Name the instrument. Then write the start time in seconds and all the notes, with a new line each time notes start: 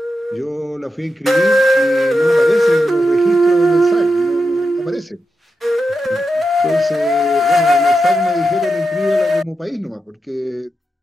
ney
Already playing: A#4
1.26 C5
2.12 A#4
2.88 F4
5.62 A#4
5.79 C5
5.93 C#5 D#5
5.98 C#5
6.05 C5
6.16 C#5
6.28 D#5
6.42 F5
6.70 D#5
6.95 F5
8.64 D#5